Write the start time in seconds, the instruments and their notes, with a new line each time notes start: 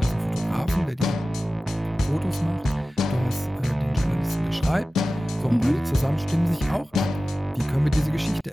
0.02 picked electric bass A1, kick, closed hi-hat
0.36 closed hi-hat
0.68 picked electric bass E2, kick, closed hi-hat
1.00 picked electric bass A1, snare, closed hi-hat
1.34 closed hi-hat
1.66 picked electric bass A1, closed hi-hat
1.99 picked electric bass G1, kick, closed hi-hat
2.33 closed hi-hat
2.65 picked electric bass D2, kick, closed hi-hat
2.98 picked electric bass G1, snare, closed hi-hat
3.31 closed hi-hat
3.63 picked electric bass D2, closed hi-hat
3.97 picked electric bass A1, kick, closed hi-hat
4.30 closed hi-hat
4.63 picked electric bass E2, kick, closed hi-hat
4.95 picked electric bass A1, snare, closed hi-hat
5.28 closed hi-hat
5.62 picked electric bass E2, closed hi-hat
5.94 picked electric bass G1, kick, closed hi-hat
6.28 closed hi-hat
6.61 picked electric bass D2, kick, closed hi-hat
6.94 picked electric bass G1, snare, closed hi-hat
7.28 closed hi-hat
7.60 picked electric bass D2, closed hi-hat
7.92 picked electric bass A1, kick, closed hi-hat
8.26 closed hi-hat